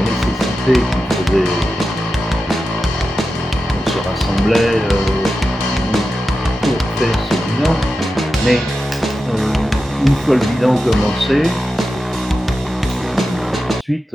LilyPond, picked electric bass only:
\new Staff \with { instrumentName = "Picked electric bass" } { \clef bass \time 4/4 \key e \major \tempo 4 = 174 b,,4 b,,8 b,,8 b,,4 gis,,8 a,,8 | a,,4 a,,8 a,,8 a,,4 e,8 a,,8 | e,,4 e,,8 e,,8 e,,4 b,,8 e,,8 | e,,4 e,,8 e,,8 e,,4 ais,,8 b,,8 |
b,,4 b,,8 b,,8 b,,4 gis,,8 a,,8 | a,,4 a,,8 a,,8 b,,4 fis,8 dis,8 | cis,4 cis,4 cis,8 cis,8 cis,4 | cis,8 cis,8 cis,8 cis,8 cis,8 cis,8 cis,8 b,,8 |
b,,4 b,,4 b,,8 b,,8 b,,4 | b,,8 b,,8 b,,8 b,,8 b,,8 b,,8 b,,4 | }